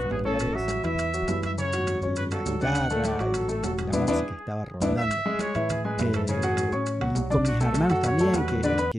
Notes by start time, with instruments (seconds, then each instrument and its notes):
Already playing: grand piano B3 B4
0.10 fingered electric bass A1, trumpet G#4, high conga, low timbale
0.24 grand piano C#4 C#5, trumpet A4, high conga
0.39 high conga, high timbale, maracas
0.54 grand piano F#3 F#4, trumpet E5, high conga
0.68 high conga, high timbale, low timbale, maracas
0.83 fingered electric bass E2, grand piano E3 E4, trumpet E5, high timbale, maracas
0.98 high conga, high timbale, maracas
1.13 grand piano F#3 F#4, high conga, maracas
1.28 fingered electric bass F#2, grand piano E3 E4, high conga, high timbale, low timbale, maracas
1.42 trumpet E5, high conga, high timbale, maracas
1.58 grand piano C#3 C#4, trumpet C#5, maracas
1.73 grand piano F#3 F#4, high conga, high timbale, maracas
1.87 high conga, high timbale, low timbale, maracas
2.01 fingered electric bass F#2, grand piano C#4 C#5, high conga, maracas
2.16 trumpet B4, high conga, high timbale, maracas
2.31 grand piano F#3 F#4, trumpet A4, high conga, high timbale, maracas
2.46 fingered electric bass D2, high conga, low timbale, maracas
2.60 grand piano D4 D5, trumpet F#5, high conga, maracas
2.75 high conga, high timbale, maracas
2.89 grand piano A3 A4, high conga, maracas
3.04 trumpet D5, high conga, high timbale, low timbale, maracas
3.19 fingered electric bass A1, grand piano F#3 F#4, high timbale, maracas
3.34 trumpet A4, high conga, high timbale, maracas
3.48 grand piano A3 A4, trumpet A4, high conga, maracas
3.63 fingered electric bass E1, grand piano F#3 F#4, trumpet A4, high conga, high timbale, low timbale, maracas
3.78 trumpet G#4, high conga, high timbale, maracas
3.92 fingered electric bass E2, grand piano B3 D4 E4, high conga, high timbale, maracas
4.07 fingered electric bass E2, grand piano B3 D4 E4, high conga, high timbale, maracas
4.80 fingered electric bass E2, grand piano B3 D4 E4, high conga, high timbale, maracas
4.98 trumpet E5
5.10 high conga, high timbale, maracas
5.25 grand piano G#3 G#4 G#5, high conga
5.39 trumpet C#5, high conga, high timbale, low timbale, maracas
5.55 fingered electric bass A2, grand piano E3 E4 E5, high timbale, maracas
5.69 trumpet G#4, high conga, low conga, high timbale, maracas
5.84 grand piano G#3 G#4 G#5, trumpet B4, high conga
5.98 fingered electric bass F#2, grand piano E3 E4 E5, high conga, high timbale, low timbale, maracas
6.13 trumpet A4, high conga, high timbale, maracas
6.27 grand piano C#3 C#4 C#5, trumpet G#4, high conga, maracas
6.42 grand piano F#3 F#4 F#5, high conga, high timbale, maracas
6.57 high conga, high timbale, low timbale, maracas
6.72 fingered electric bass A2, grand piano C#4 C#5 C#6, high conga, maracas
6.86 high conga, high timbale, maracas
7.01 fingered electric bass C#2, grand piano F#3 F#4 F#5, high conga, high timbale
7.15 fingered electric bass B1, high conga, low timbale, maracas
7.30 grand piano D4 D5 D6, high conga, maracas
7.45 trumpet F#4, high conga, high timbale, maracas
7.60 grand piano A3 A4 A5, trumpet A4, high conga, maracas
7.74 high conga, high timbale, low timbale, maracas
7.89 fingered electric bass F#2, grand piano F#3 F#4 F#5, trumpet A4, high timbale, maracas
8.03 trumpet C#5, high conga, low conga, high timbale, maracas
8.19 grand piano A3 A4 A5, high conga, low conga, maracas
8.34 fingered electric bass E2, grand piano F#3 F#4 F#5, trumpet B4, high conga, high timbale, low timbale, maracas
8.48 high conga, high timbale, maracas
8.63 grand piano D3 D4 D5, trumpet B4, maracas
8.78 grand piano B3 B4 B5, high conga, high timbale, maracas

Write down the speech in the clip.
familiares, eh, la guitarra y la música estaba rondando. Y con mis hermanos también, que, que,